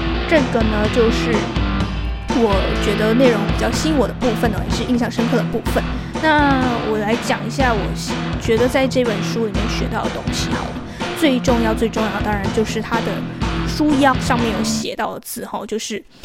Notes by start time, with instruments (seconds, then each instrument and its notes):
Already playing: overdriven electric guitar E2 B2 E3
0.14 overdriven electric guitar A#2 F3 A#3
0.36 overdriven electric guitar E2 B2, snare, crash
0.60 overdriven electric guitar E2 B2 E3, kick
0.83 overdriven electric guitar B2 F#3 B3, kick, crash
1.07 overdriven electric guitar E2 B2 E3
1.31 overdriven electric guitar E2 B2, snare, crash
1.55 overdriven electric guitar G2 D3 G3, kick
1.80 kick, crash
2.28 snare, crash
2.50 overdriven electric guitar A2 E3 A3, kick
2.75 crash
3.24 snare, crash
3.48 overdriven electric guitar E2 B2 E3, kick
3.72 overdriven electric guitar E2 B2 E3, kick, snare, open hi-hat
3.96 overdriven electric guitar E2 B2
4.20 overdriven electric guitar E2 B2 E3, snare, open hi-hat
4.45 overdriven electric guitar E2 B2, kick
4.58 kick
4.68 overdriven electric guitar E2 B2, kick, snare, open hi-hat
4.93 overdriven electric guitar E2 B2
5.17 overdriven electric guitar E2 B2 E3, snare, open hi-hat
5.42 overdriven electric guitar E2 B2
5.65 overdriven electric guitar E2 B2 E3, kick, snare, open hi-hat
5.92 overdriven electric guitar E2 B2
6.13 overdriven electric guitar E2 B2, snare, open hi-hat
6.39 overdriven electric guitar E2 B2 E3, kick
6.51 kick
6.61 kick, snare, open hi-hat
6.65 overdriven electric guitar D3 A3 D4
6.89 overdriven electric guitar D3 A3
7.11 overdriven electric guitar G2 D3 G3, snare, open hi-hat
7.38 overdriven electric guitar G2 D3
7.59 overdriven electric guitar E2 B2 E3, kick, snare, open hi-hat
7.84 overdriven electric guitar E2 B2
8.08 overdriven electric guitar E2 B2 E3, snare, open hi-hat
8.33 overdriven electric guitar E2 B2, kick
8.45 kick
8.56 overdriven electric guitar E2 B2, kick, snare, open hi-hat
8.83 overdriven electric guitar E2 B2
9.04 overdriven electric guitar E2, snare, open hi-hat
9.08 overdriven electric guitar B2 E3
9.31 overdriven electric guitar E2 B2
9.54 overdriven electric guitar E2 B2 E3, kick, snare, open hi-hat
9.81 overdriven electric guitar E2 B2
10.03 overdriven electric guitar E2 B2, snare, open hi-hat
10.27 overdriven electric guitar E2 B2 E3, kick
10.40 kick
10.51 overdriven electric guitar E2 B2, kick, snare, open hi-hat
10.75 overdriven electric guitar E2 B2
11.00 overdriven electric guitar A#2 F3 A#3, snare, open hi-hat
11.25 overdriven electric guitar A#2 F3
11.48 overdriven electric guitar E2 B2 E3, kick, snare, open hi-hat
11.73 overdriven electric guitar E2 B2
11.96 overdriven electric guitar E2 B2 E3, snare, open hi-hat
12.20 overdriven electric guitar E2 B2, kick
12.33 kick
12.44 overdriven electric guitar E2 B2, kick, snare, open hi-hat
12.69 overdriven electric guitar E2 B2
12.92 overdriven electric guitar E2 B2 E3, snare, open hi-hat
13.17 overdriven electric guitar E2 B2
13.41 overdriven electric guitar E2 B2 E3, kick, snare, open hi-hat
13.65 overdriven electric guitar E2 B2
13.89 overdriven electric guitar E2 B2, snare, open hi-hat
14.13 overdriven electric guitar E2 B2 E3, kick
14.27 kick
14.36 overdriven electric guitar D3 A3 D4, kick, snare, open hi-hat
14.62 overdriven electric guitar D3 A3